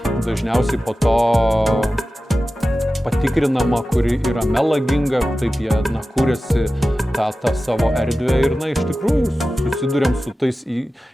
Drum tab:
HH |--x---x---x---x-|--x---x---x---x-|--x---x---x---x-|--x---x---x---x-|
SH |xxxxxxxxxxxxxxxx|xxxxxxxxxxxxxxxx|xxxxxxxxxxxxxxxx|xxxxxxxxxxxxxxxx|
SD |----r------rr---|----r-------r-r-|----r------rr-r-|----r-------r-r-|
BD |---o--o-o-----o-|o--o----o-----o-|---o----o-o---o-|o--o----o-----o-|